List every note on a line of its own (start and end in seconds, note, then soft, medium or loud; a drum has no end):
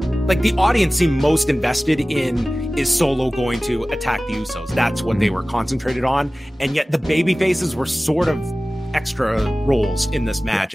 0.00 1.94 B1 medium
0.00 4.67 F#3 medium
0.00 1.94 B3 medium
0.00 1.96 C#4 medium
0.00 4.71 D#4 medium
0.00 brush sweep soft
0.00 snare soft
0.07 4.71 G#4 medium
0.13 0.39 D#4 medium
0.40 0.79 F4 medium
0.68 0.93 F#4 medium
1.00 1.19 G4 medium
1.19 brush sweep soft
1.19 snare soft
1.19 hi-hat pedal soft
1.30 2.18 G#4 medium
1.95 2.33 A#1 medium
1.95 4.70 B3 soft
1.95 4.70 C#4 soft
1.95 4.71 F#4 soft
2.16 2.35 F4 medium
2.35 4.66 F#1 medium
2.35 brush sweep soft
2.35 snare soft
2.46 2.73 D#4 medium
2.73 3.13 F4 medium
2.99 3.26 F#4 medium
3.33 3.52 G4 medium
3.54 brush sweep soft
3.54 snare soft
3.54 hi-hat pedal medium
3.61 3.96 G#4 medium
3.89 4.18 A#4 medium
4.18 4.44 B4 medium
4.32 snare soft
4.49 4.69 C#5 medium
4.69 6.61 A#1 medium
4.69 7.04 F3 medium
4.69 7.03 A#3 medium
4.69 7.05 C4 medium
4.69 7.03 C#4 soft
4.69 7.05 G#4 medium
4.69 brush sweep soft
4.69 snare soft
4.78 5.23 C5 medium
5.88 brush sweep soft
5.88 snare soft
5.88 hi-hat pedal medium
6.66 muted upright bass stroke soft
6.66 snare soft
7.03 8.16 D#2 medium
7.03 9.37 E3 medium
7.03 9.35 A#3 medium
7.03 9.38 C#4 soft
7.03 9.37 D#4 soft
7.03 9.38 G4 medium
7.03 brush sweep soft
7.03 snare soft
8.21 9.34 A#1 medium
8.21 brush sweep soft
8.21 snare medium
8.21 hi-hat pedal medium
8.28 9.37 G4 medium
9.34 10.50 G#1 medium
9.34 10.50 D#3 medium
9.34 10.50 A#3 soft
9.34 10.50 C4 soft
9.34 brush sweep soft
9.34 snare soft
9.39 10.50 D#4 soft
9.46 9.80 G#4 medium
9.83 10.50 A4 medium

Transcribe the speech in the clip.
like the audience seemed most invested in is Solo going to attack the Usos? That's what mm-hmm. they were concentrated on. And yet the baby faces were sort of extra roles in this match.